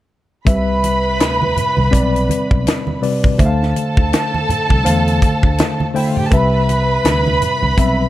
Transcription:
0.45 C2 C3 G3 B4 E5 B5, kick, closed hi-hat
0.84 closed hi-hat, muted conga
1.20 D2, snare, closed hi-hat
1.42 high conga
1.56 closed hi-hat, muted conga, low conga
1.77 C2, high conga
1.91 B1 G3 C4 B4 D5, kick, closed hi-hat, muted conga
2.16 closed hi-hat
2.29 closed hi-hat, muted conga, high conga
2.51 B1, kick
2.67 snare, closed hi-hat, high conga
2.87 high conga
3.02 C3 G3 B4 D5, open hi-hat, muted conga
3.23 kick, low conga
3.38 D2 D3 A3 A4 C5 E5 A5, kick, closed hi-hat, muted conga
3.46 F5
3.63 snare
3.76 closed hi-hat, muted conga
3.97 D2, kick
4.13 snare, closed hi-hat, muted conga
4.34 high conga
4.49 muted fingered electric bass stroke, closed hi-hat, muted conga, low conga
4.69 C2, kick, high conga
4.84 E2 D3 A3 C5 F5, closed hi-hat, muted conga
5.08 closed hi-hat
5.22 kick, closed hi-hat, muted conga, high conga
5.43 D2, kick
5.58 snare, closed hi-hat, muted conga, high conga
5.80 high conga
5.94 D3 A3 E4 C5 E5 G5, open hi-hat, muted conga
6.07 F4 F5
6.17 G4 G5, low conga
6.25 A4 A5
6.31 C2 C3 G3 B4 E5 B5, kick, closed hi-hat, muted conga
6.69 closed hi-hat, muted conga
7.05 D2, snare, closed hi-hat, muted conga
7.27 high conga
7.42 closed hi-hat, low conga
7.62 C2, high conga
7.77 B1 G3 C4 B4 E5, kick, closed hi-hat, muted conga

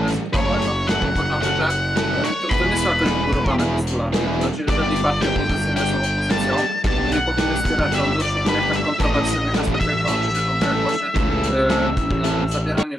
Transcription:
Already playing: A1 E3 A3 C#4 A4
0.08 snare, closed hi-hat
0.33 F#1 F#3 A3 C#4 A4 C#5, kick, closed hi-hat
0.47 F#3 A3 C#4 A4
0.62 closed hi-hat
0.87 F#3 A3 C#4 A4 F#5, snare, closed hi-hat
1.02 F#1, kick
1.16 F#1, kick, closed hi-hat
1.41 F#3 A3 C#4 A4 F#5, closed hi-hat
1.70 closed hi-hat
1.96 F#3 A3 C#4 A4, snare, closed hi-hat
2.10 F#3 A3 C#4 A4
2.24 C#5, closed hi-hat
2.49 E1 E3 B3 E4 G#4 B4, kick, closed hi-hat
2.65 E3 B3 E4 G#4
2.78 B4, closed hi-hat
3.04 E3 B3 E4 G#4, snare, closed hi-hat
3.33 E1, kick, closed hi-hat
3.46 E1, kick
3.59 E3 B3 E4 G#4, closed hi-hat
3.87 closed hi-hat
4.13 E3 B3 E4 G#4, snare, closed hi-hat
4.27 E3 B3 E4 G#4
4.41 snare, closed hi-hat
4.67 G1 G3 B3 D4 G4 D5, kick, closed hi-hat
4.81 G3 B3 D4 G4
4.96 closed hi-hat
5.21 G3 B3 D4 G4 G5, snare, closed hi-hat
5.36 G1, kick
5.50 G1, kick, closed hi-hat
5.76 G3 B3 D4 G4 G5, closed hi-hat
6.03 closed hi-hat
6.30 G3 B3 D4 G4 A5, snare, closed hi-hat
6.44 G3 B3 D4 G4
6.58 snare, closed hi-hat
6.84 B1 G3 B3 D4 G4 A5, kick, closed hi-hat
6.98 G3 B3 D4 G4
7.12 F#5, closed hi-hat
7.38 G3 B3 D4 G4, snare, closed hi-hat
7.65 G1, kick, closed hi-hat
7.79 G1, kick
7.92 G3 B3 D4 G4 E5, closed hi-hat
8.20 D5, closed hi-hat
8.46 G3 B3 D4 G4 B4, snare, closed hi-hat
8.59 G3 B3 D4 G4
8.73 E5, snare, closed hi-hat
8.99 A1 E3 A3 C#4 A4 D#5, kick, closed hi-hat
9.13 E3 A3 C#4 A4
9.27 closed hi-hat
9.54 E3 A3 C#4 A4, snare, closed hi-hat
9.68 A1, kick
9.74 D#5
9.80 A1 E5, kick, closed hi-hat
10.07 E3 A3 C#4 A4, closed hi-hat
10.35 closed hi-hat
10.61 E3 A3 C#4 A4, snare, closed hi-hat
10.75 E3 A3 C#4 A4
10.89 closed hi-hat
11.14 C#2 E3 A3 C#4 A4, kick, closed hi-hat
11.29 E3 A3 C#4 A4
11.44 closed hi-hat
11.70 E3 A3 C#4 A4, snare, closed hi-hat
11.97 A1, kick, closed hi-hat
12.11 A1, kick
12.24 E3 A3 C#4 A4, closed hi-hat
12.51 closed hi-hat
12.78 F#1 E3 A3 C#4 A4 C#5, snare, closed hi-hat

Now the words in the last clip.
rezygnować, dlatego że uważamy, że to, to nie są jakoś wygórowane postulaty. To znaczy, jeżeli partie opozycyjne są opozycją, to nie powinny wspierać rządu, szczególnie w tak kontrowersyjnych aspektach działalności rządu, jak właśnie zabieranie